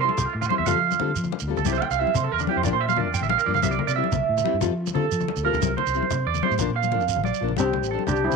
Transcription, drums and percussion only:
0.09 high conga medium
0.18 low conga medium
0.18 shekere loud
0.42 low conga medium
0.42 shekere medium
0.50 high conga medium
0.50 low conga soft
0.66 low conga medium
0.66 shekere loud
0.91 high conga medium
0.91 low conga soft
0.91 shekere medium
1.00 low conga medium
1.08 low conga soft
1.16 shekere medium
1.24 low conga medium
1.24 shekere soft
1.32 high conga medium
1.40 low conga soft
1.40 shekere medium
1.49 low conga soft
1.57 low conga medium
1.57 shekere soft
1.65 high conga medium
1.65 shekere medium
1.82 low conga medium
1.91 shekere medium
2.07 high conga medium
2.14 low conga medium
2.14 shekere medium
2.39 low conga medium
2.39 shekere medium
2.47 high conga medium
2.47 low conga soft
2.63 low conga medium
2.63 shekere loud
2.89 high conga medium
2.89 low conga soft
2.89 shekere medium
2.97 low conga medium
3.05 low conga soft
3.14 shekere medium
3.21 low conga medium
3.21 shekere soft
3.29 high conga loud
3.38 low conga soft
3.38 shekere medium
3.46 low conga soft
3.54 low conga medium
3.54 shekere soft
3.63 high conga loud
3.63 shekere medium
3.72 shekere soft
3.79 low conga medium
3.88 shekere medium
4.04 high conga medium
4.12 low conga medium
4.12 shekere medium
4.37 low conga medium
4.37 shekere medium
4.46 high conga medium
4.46 low conga soft
4.61 low conga loud
4.61 shekere medium
4.86 high conga medium
4.86 low conga soft
4.86 shekere medium
4.95 low conga medium
5.04 low conga soft
5.12 shekere loud
5.20 low conga medium
5.20 shekere soft
5.28 high conga loud
5.36 low conga soft
5.36 shekere medium
5.46 low conga soft
5.53 low conga medium
5.53 shekere soft
5.62 high conga loud
5.62 shekere loud
5.78 low conga medium
5.87 shekere medium
5.94 shekere soft
6.02 high conga medium
6.11 low conga medium
6.11 shekere loud
6.27 low conga soft
6.34 low conga medium
6.34 shekere medium
6.43 high conga medium
6.51 shekere soft
6.59 low conga medium
6.59 shekere medium
6.76 low conga soft
6.83 high conga medium
6.83 shekere medium
6.92 low conga medium
7.00 low conga soft
7.00 shekere soft
7.08 low conga soft
7.08 shekere medium
7.16 low conga medium
7.24 high conga medium
7.24 shekere soft
7.34 shekere medium
7.48 low conga medium
7.57 high conga medium
7.57 shekere medium
7.73 low conga medium
7.83 shekere medium
7.99 high conga medium
8.07 low conga medium
8.07 shekere medium
8.16 shekere soft
8.31 low conga medium
8.31 shekere medium

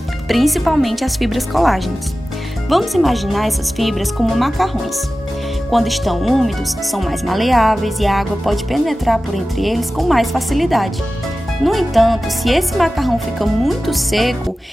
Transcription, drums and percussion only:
0.08 kick loud
0.08 closed hi-hat medium
0.08 shaker medium
0.33 cross-stick medium
0.33 closed hi-hat medium
0.33 shaker medium
0.46 closed hi-hat medium
0.58 kick medium
0.58 cross-stick medium
0.58 closed hi-hat medium
0.58 shaker medium
0.83 closed hi-hat medium
0.97 closed hi-hat medium
1.07 kick loud
1.07 closed hi-hat medium
1.07 shaker medium
1.32 cross-stick medium
1.32 closed hi-hat medium
1.32 shaker medium
1.45 closed hi-hat medium
1.57 kick medium
1.57 closed hi-hat medium
1.57 shaker medium
1.82 closed hi-hat medium
1.82 shaker medium
1.95 closed hi-hat medium
2.06 kick loud
2.06 closed hi-hat medium
2.06 shaker medium
2.31 cross-stick medium
2.31 closed hi-hat medium
2.31 shaker medium
2.45 cross-stick medium
2.45 closed hi-hat medium
2.56 kick medium
2.56 closed hi-hat medium
2.56 shaker medium
2.81 snare medium
2.81 shaker medium
2.94 floor tom medium
3.05 kick loud
3.05 closed hi-hat medium
3.05 shaker medium
3.30 cross-stick medium
3.30 closed hi-hat medium
3.30 shaker medium
3.43 closed hi-hat medium
3.54 kick medium
3.54 closed hi-hat medium
3.54 shaker medium
3.79 closed hi-hat medium
3.79 shaker medium
3.92 closed hi-hat medium
4.04 kick loud
4.04 closed hi-hat medium
4.04 shaker medium
4.29 cross-stick medium
4.29 closed hi-hat medium
4.29 shaker medium
4.42 closed hi-hat medium
4.53 kick medium
4.53 cross-stick medium
4.53 closed hi-hat medium
4.53 shaker medium
4.78 closed hi-hat medium
4.78 shaker medium
4.91 closed hi-hat medium
5.03 kick loud
5.03 closed hi-hat medium
5.03 shaker medium
5.28 cross-stick medium
5.28 closed hi-hat medium
5.28 shaker medium
5.41 closed hi-hat medium
5.53 kick medium
5.53 closed hi-hat medium
5.53 shaker medium
5.78 closed hi-hat medium
5.78 shaker medium
5.91 closed hi-hat medium
6.02 kick loud
6.02 closed hi-hat medium
6.02 shaker medium
6.28 cross-stick medium
6.28 closed hi-hat medium
6.28 shaker medium
6.41 closed hi-hat medium
6.52 kick medium
6.52 cross-stick medium
6.52 closed hi-hat medium
6.52 shaker medium
6.77 closed hi-hat medium
6.77 shaker medium
6.90 closed hi-hat medium
7.02 kick loud
7.02 closed hi-hat medium
7.02 shaker medium
7.27 cross-stick medium
7.27 closed hi-hat medium
7.27 shaker medium
7.41 closed hi-hat medium
7.52 kick medium
7.52 closed hi-hat medium
7.52 shaker medium
7.77 closed hi-hat medium
7.77 shaker medium
7.90 closed hi-hat soft
8.02 kick medium
8.02 closed hi-hat medium
8.02 shaker medium
8.27 cross-stick medium
8.27 closed hi-hat medium
8.39 closed hi-hat medium
8.51 kick medium
8.51 cross-stick medium
8.51 closed hi-hat medium
8.51 shaker medium
8.76 closed hi-hat medium
8.76 shaker medium
8.89 closed hi-hat medium
9.00 kick medium
9.00 closed hi-hat medium
9.00 shaker medium
9.26 cross-stick medium
9.26 closed hi-hat medium
9.39 closed hi-hat medium
9.50 kick medium
9.50 closed hi-hat medium
9.50 shaker medium
9.74 closed hi-hat medium
9.74 shaker medium
9.89 closed hi-hat medium
9.99 kick loud
9.99 closed hi-hat medium
9.99 shaker medium
10.24 cross-stick medium
10.24 closed hi-hat medium
10.24 shaker medium
10.37 cross-stick medium
10.37 closed hi-hat medium
10.48 kick medium
10.48 snare medium
10.48 shaker medium
10.63 high tom medium
10.73 mid tom medium
10.73 shaker medium
10.87 floor tom medium
10.98 kick loud
10.98 crash loud
10.98 shaker medium
11.23 cross-stick medium
11.23 closed hi-hat medium
11.23 shaker medium
11.36 closed hi-hat medium
11.36 shaker soft
11.47 kick medium
11.47 closed hi-hat medium
11.47 shaker medium
11.73 closed hi-hat medium
11.73 shaker loud
11.86 closed hi-hat medium
11.86 shaker soft
11.97 kick loud
11.97 closed hi-hat medium
11.97 shaker medium
12.22 cross-stick medium
12.22 closed hi-hat medium
12.22 shaker medium
12.36 closed hi-hat medium
12.36 shaker soft
12.47 kick medium
12.47 closed hi-hat medium
12.47 shaker medium
12.72 closed hi-hat medium
12.72 shaker medium
12.86 closed hi-hat medium
12.97 kick loud
12.97 closed hi-hat medium
12.97 shaker medium
13.21 cross-stick medium
13.21 closed hi-hat medium
13.21 shaker medium
13.35 closed hi-hat medium
13.35 shaker soft
13.46 kick medium
13.46 closed hi-hat medium
13.46 shaker medium
13.70 closed hi-hat medium
13.70 shaker medium
13.84 closed hi-hat medium
13.84 shaker soft
13.95 kick loud
13.95 closed hi-hat medium
13.95 shaker medium
14.20 cross-stick medium
14.20 closed hi-hat medium
14.20 shaker medium
14.33 closed hi-hat medium
14.33 shaker soft

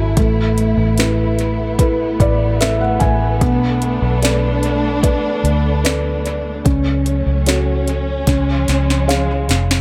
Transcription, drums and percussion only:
0.17 kick loud
0.17 closed hi-hat medium
0.58 closed hi-hat medium
0.98 snare medium
0.98 closed hi-hat medium
1.39 closed hi-hat medium
1.79 kick medium
1.79 closed hi-hat medium
2.20 kick medium
2.20 closed hi-hat medium
2.61 snare loud
2.61 closed hi-hat medium
3.00 kick medium
3.00 closed hi-hat medium
3.41 kick loud
3.41 closed hi-hat medium
3.82 closed hi-hat medium
4.23 snare loud
4.23 closed hi-hat medium
4.63 closed hi-hat medium
5.03 kick medium
5.03 closed hi-hat medium
5.45 closed hi-hat medium
5.85 snare loud
5.85 closed hi-hat medium
6.26 closed hi-hat medium
6.66 kick loud
6.66 closed hi-hat medium
7.06 closed hi-hat medium
7.46 snare medium
7.46 closed hi-hat medium
7.88 closed hi-hat medium
8.27 kick medium
8.27 snare medium
8.27 closed hi-hat medium
8.68 snare medium
8.68 closed hi-hat medium
8.90 snare medium
9.09 snare medium
9.09 closed hi-hat medium
9.49 snare medium
9.49 closed hi-hat medium
9.71 snare medium

